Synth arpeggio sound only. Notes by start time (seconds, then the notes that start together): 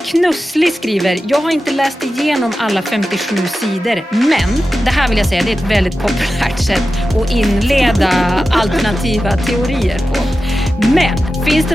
0.00 F5
0.16 F4
0.32 G#4
0.66 C5
0.83 F4
1.00 F4
1.34 F5
1.51 F4
1.68 F4
2.02 G#4
2.19 F5
2.36 F4
2.70 G#4
2.87 F5
3.04 F4
3.38 F4